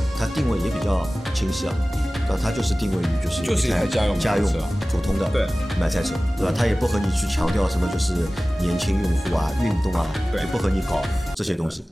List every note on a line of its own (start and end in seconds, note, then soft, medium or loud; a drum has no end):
0.00 7.00 C3 medium
0.00 3.45 C#3 medium
0.00 1.69 A#3 medium
0.00 0.33 C#5 loud
0.00 closed hi-hat medium
0.00 shaker soft
0.15 0.31 A#1 medium
0.15 0.19 C4 medium
0.15 open hi-hat loud
0.15 ride medium
0.15 shaker medium
0.26 0.33 C#4 loud
0.26 closed hi-hat medium
0.26 shaker soft
0.37 0.47 F4 medium
0.37 0.67 C#5 loud
0.37 kick loud
0.37 clap loud
0.37 closed hi-hat medium
0.37 ride medium
0.37 shaker soft
0.48 0.56 A#1 medium
0.48 0.55 A#3 medium
0.48 closed hi-hat medium
0.48 shaker soft
0.60 0.75 A#1 medium
0.60 0.63 C4 medium
0.60 open hi-hat loud
0.60 ride medium
0.60 shaker medium
0.71 0.80 C#4 loud
0.71 1.01 D#5 medium
0.71 closed hi-hat medium
0.71 shaker soft
0.82 0.86 F4 medium
0.82 kick loud
0.82 closed hi-hat medium
0.82 ride medium
0.82 shaker soft
0.93 closed hi-hat medium
0.93 shaker soft
1.04 1.12 A#1 loud
1.04 1.08 A#3 medium
1.04 open hi-hat loud
1.04 ride medium
1.04 shaker medium
1.15 1.31 A#2 medium
1.15 1.21 C4 medium
1.15 closed hi-hat medium
1.15 shaker soft
1.26 1.36 C#4 medium
1.26 1.46 C5 loud
1.26 kick loud
1.26 clap loud
1.26 closed hi-hat medium
1.26 ride medium
1.26 shaker soft
1.37 1.44 F4 medium
1.37 closed hi-hat medium
1.37 shaker soft
1.49 1.64 F2 medium
1.49 1.55 A#3 medium
1.49 1.68 C5 medium
1.49 open hi-hat loud
1.49 ride medium
1.49 shaker medium
1.60 1.69 C4 loud
1.60 closed hi-hat medium
1.60 shaker soft
1.71 3.47 G#3 medium
1.71 1.74 A#3 medium
1.71 2.11 F5 loud
1.71 kick loud
1.71 closed hi-hat medium
1.71 ride medium
1.71 shaker soft
1.82 closed hi-hat medium
1.82 shaker soft
1.93 2.09 A#1 loud
1.93 1.97 C4 medium
1.93 kick medium
1.93 open hi-hat loud
1.93 ride medium
1.93 shaker medium
2.04 2.10 C#4 loud
2.04 closed hi-hat medium
2.04 shaker soft
2.15 2.25 F4 medium
2.15 2.45 F5 loud
2.15 kick loud
2.15 clap loud
2.15 closed hi-hat medium
2.15 ride medium
2.15 shaker soft
2.26 2.34 A#1 medium
2.26 2.33 A#3 medium
2.26 closed hi-hat medium
2.26 shaker soft
2.37 2.53 A#1 medium
2.37 2.41 C4 medium
2.37 open hi-hat loud
2.37 ride medium
2.37 shaker medium
2.49 2.58 C#4 loud
2.49 2.78 F5 loud
2.49 closed hi-hat medium
2.49 shaker soft
2.60 2.63 F4 medium
2.60 kick loud
2.60 closed hi-hat medium
2.60 ride medium
2.60 shaker soft
2.71 closed hi-hat medium
2.71 shaker soft
2.82 2.90 A#1 loud
2.82 2.86 A#3 medium
2.82 open hi-hat loud
2.82 ride medium
2.82 shaker medium
2.93 3.09 A#2 medium
2.93 2.99 C4 medium
2.93 clap soft
2.93 closed hi-hat medium
2.93 shaker soft
3.04 3.13 C#4 medium
3.04 3.24 D#5 medium
3.04 kick loud
3.04 clap loud
3.04 closed hi-hat medium
3.04 ride medium
3.04 shaker soft
3.15 3.21 F4 medium
3.15 closed hi-hat medium
3.15 shaker soft
3.26 3.42 F2 medium
3.26 3.33 A#3 medium
3.26 3.46 D#5 loud
3.26 open hi-hat loud
3.26 ride medium
3.26 shaker medium
3.37 3.47 C4 loud
3.37 closed hi-hat medium
3.37 shaker soft
3.48 3.52 G#3 medium
3.48 7.01 G#3 medium
3.48 7.01 A#3 medium
3.48 3.88 D#5 loud
3.48 kick loud
3.48 closed hi-hat medium
3.48 ride medium
3.48 shaker soft
3.60 closed hi-hat medium
3.60 shaker soft
3.71 3.87 G#1 medium
3.71 3.74 A#3 medium
3.71 open hi-hat loud
3.71 ride medium
3.71 shaker medium
3.82 3.88 C4 loud
3.82 closed hi-hat medium
3.82 shaker soft
3.93 4.02 D#4 medium
3.93 4.23 D#5 loud
3.93 kick loud
3.93 clap loud
3.93 closed hi-hat medium
3.93 shaker soft
4.04 4.12 G#1 medium
4.04 4.10 G#3 medium
4.04 closed hi-hat medium
4.04 shaker soft
4.15 4.31 G#1 medium
4.15 4.19 A#3 medium
4.15 open hi-hat loud
4.15 ride medium
4.15 shaker medium
4.26 4.36 C4 loud
4.26 4.56 F5 medium
4.26 closed hi-hat medium
4.26 shaker soft
4.37 4.41 D#4 medium
4.37 kick loud
4.37 closed hi-hat medium
4.37 ride medium
4.37 shaker soft
4.49 closed hi-hat medium
4.49 shaker soft
4.60 4.68 G#1 loud
4.60 4.63 G#3 medium
4.60 open hi-hat loud
4.60 ride medium
4.60 shaker medium
4.71 4.87 G#2 medium
4.71 4.77 A#3 medium
4.71 closed hi-hat medium
4.71 shaker soft
4.82 4.91 C4 medium
4.82 5.02 C#5 medium
4.82 kick loud
4.82 clap loud
4.82 closed hi-hat medium
4.82 ride medium
4.82 shaker soft
4.93 4.99 D#4 medium
4.93 closed hi-hat medium
4.93 shaker soft
5.04 5.20 D#2 medium
5.04 5.10 G#3 medium
5.04 5.24 C#5 loud
5.04 open hi-hat loud
5.04 ride medium
5.04 shaker medium
5.15 5.25 A#3 loud
5.15 closed hi-hat soft
5.15 shaker soft
5.26 5.30 G#3 medium
5.26 5.66 D#5 loud
5.26 kick loud
5.26 closed hi-hat medium
5.26 ride medium
5.26 shaker soft
5.37 closed hi-hat medium
5.37 shaker soft
5.48 5.64 G#1 loud
5.48 5.52 A#3 medium
5.48 kick medium
5.48 open hi-hat loud
5.48 ride medium
5.48 shaker medium
5.60 5.66 C4 loud
5.60 closed hi-hat medium
5.60 shaker soft
5.71 5.80 D#4 medium
5.71 6.01 D#5 loud
5.71 kick loud
5.71 clap loud
5.71 closed hi-hat medium
5.71 shaker soft
5.82 5.90 G#1 medium
5.82 5.88 G#3 medium
5.82 closed hi-hat medium
5.82 shaker soft
5.93 6.09 G#1 medium
5.93 5.97 A#3 medium
5.93 open hi-hat loud
5.93 ride medium
5.93 shaker medium
6.04 6.13 C4 loud
6.04 6.34 F5 medium
6.04 closed hi-hat medium
6.04 shaker soft
6.15 6.19 D#4 medium
6.15 kick loud
6.15 closed hi-hat medium
6.15 ride medium
6.15 shaker soft
6.26 closed hi-hat soft
6.26 shaker soft
6.37 6.45 G#1 loud
6.37 6.41 G#3 medium
6.37 open hi-hat loud
6.37 ride medium
6.37 shaker medium
6.48 6.64 G#2 medium
6.48 6.55 A#3 medium
6.48 clap soft
6.48 closed hi-hat medium
6.48 shaker soft
6.60 6.69 C4 medium
6.60 6.80 F#5 medium
6.60 kick loud
6.60 clap loud
6.60 closed hi-hat medium
6.60 shaker soft
6.71 6.77 D#4 medium
6.71 closed hi-hat medium
6.71 shaker soft
6.82 6.98 D#2 medium
6.82 6.88 G#3 medium
6.82 7.02 G#5 loud
6.82 open hi-hat loud
6.82 ride medium
6.82 shaker medium
6.93 7.02 A#3 loud
6.93 closed hi-hat soft
6.93 shaker soft
7.04 10.56 C#3 medium
7.04 7.08 G#3 medium
7.04 11.35 C#4 medium
7.04 10.56 D#4 medium
7.04 11.35 F4 medium
7.04 11.35 G#4 medium
7.04 7.44 F5 loud
7.04 kick loud
7.04 closed hi-hat medium
7.04 ride medium
7.04 shaker soft
7.15 closed hi-hat soft
7.15 shaker soft
7.26 7.42 C#2 medium
7.26 7.30 C#4 medium
7.26 open hi-hat loud
7.26 ride medium
7.26 shaker medium
7.37 7.44 D#4 loud
7.37 closed hi-hat medium
7.37 shaker soft
7.48 7.58 F4 medium
7.48 7.78 F5 loud
7.48 kick loud
7.48 clap loud
7.48 closed hi-hat medium
7.48 ride medium
7.48 shaker soft
7.60 7.68 C#2 medium
7.60 7.66 G#3 medium
7.60 closed hi-hat medium
7.60 shaker soft
7.71 7.87 C#2 medium
7.71 7.74 C#4 medium
7.71 open hi-hat loud
7.71 ride medium
7.71 shaker medium
7.82 7.91 D#4 loud
7.82 8.12 F5 medium
7.82 closed hi-hat medium
7.82 shaker soft
7.93 7.97 F4 medium
7.93 kick loud
7.93 closed hi-hat medium
7.93 ride medium
7.93 shaker soft
8.04 closed hi-hat medium
8.04 shaker soft
8.15 8.23 C#2 loud
8.15 8.19 G#3 medium
8.15 open hi-hat loud
8.15 ride medium
8.15 shaker medium
8.26 8.42 G#1 medium
8.26 8.33 C#4 medium
8.26 closed hi-hat medium
8.26 shaker soft
8.37 8.47 D#4 medium
8.37 8.57 D#5 medium
8.37 kick loud
8.37 clap loud
8.37 closed hi-hat medium
8.37 shaker soft
8.48 8.55 F4 medium
8.48 closed hi-hat medium
8.48 shaker soft
8.60 8.75 G#1 medium
8.60 8.66 G#3 medium
8.60 8.80 D#5 loud
8.60 open hi-hat loud
8.60 ride medium
8.60 shaker medium
8.71 8.80 C#4 loud
8.71 closed hi-hat soft
8.71 shaker soft
8.82 8.86 G#3 medium
8.82 9.22 G#5 loud
8.82 kick loud
8.82 closed hi-hat medium
8.82 ride medium
8.82 shaker soft
8.93 closed hi-hat medium
8.93 shaker soft
9.04 9.20 C#2 loud
9.04 9.08 C#4 medium
9.04 kick medium
9.04 open hi-hat loud
9.04 ride medium
9.04 shaker medium
9.15 9.21 D#4 loud
9.15 closed hi-hat medium
9.15 shaker soft
9.26 9.36 F4 medium
9.26 9.56 G#5 loud
9.26 kick loud
9.26 clap loud
9.26 closed hi-hat medium
9.26 ride medium
9.26 shaker soft
9.37 9.45 C#2 medium
9.37 9.44 G#3 medium
9.37 closed hi-hat medium
9.37 shaker soft
9.49 9.64 C#2 medium
9.49 9.52 C#4 medium
9.49 open hi-hat medium
9.49 ride medium
9.49 shaker medium
9.60 9.69 D#4 loud
9.60 9.90 A#5 medium
9.60 closed hi-hat medium
9.60 shaker soft
9.71 9.74 F4 medium
9.71 kick loud
9.71 closed hi-hat medium
9.71 ride medium
9.71 shaker soft
9.82 closed hi-hat medium
9.82 shaker soft
9.93 10.01 C#2 loud
9.93 9.97 G#3 medium
9.93 open hi-hat loud
9.93 ride medium
9.93 shaker medium
10.04 10.20 G#1 medium
10.04 10.10 C#4 medium
10.04 clap soft
10.04 closed hi-hat medium
10.04 shaker soft
10.15 10.25 D#4 medium
10.15 10.35 F#5 medium
10.15 kick loud
10.15 clap loud
10.15 closed hi-hat medium
10.15 ride medium
10.15 shaker soft
10.26 10.33 F4 medium
10.26 closed hi-hat medium
10.26 shaker soft
10.37 10.53 G#1 medium
10.37 10.44 G#3 medium
10.37 10.57 F#5 loud
10.37 open hi-hat medium
10.37 ride medium
10.37 shaker medium
10.48 10.58 C#4 loud
10.48 closed hi-hat medium
10.48 shaker soft
10.60 11.35 F#3 medium
10.60 10.63 A#3 medium
10.60 11.35 A#4 medium
10.60 11.00 F5 loud
10.60 kick loud
10.60 closed hi-hat medium
10.60 ride medium
10.60 shaker soft
10.71 closed hi-hat medium
10.71 shaker soft
10.82 10.98 F#1 loud
10.82 10.86 C#4 medium
10.82 open hi-hat loud
10.82 ride medium
10.82 shaker medium
10.93 10.99 F4 loud
10.93 closed hi-hat medium
10.93 shaker soft
11.04 11.13 F#4 medium
11.04 11.34 F5 loud
11.04 kick loud
11.04 clap loud
11.04 closed hi-hat medium
11.04 ride medium
11.04 shaker soft
11.15 11.23 F#1 medium
11.15 11.21 A#3 medium
11.15 closed hi-hat medium
11.15 shaker soft
11.26 11.35 F#1 medium
11.26 11.30 C#4 medium
11.26 open hi-hat medium
11.26 ride medium
11.26 shaker medium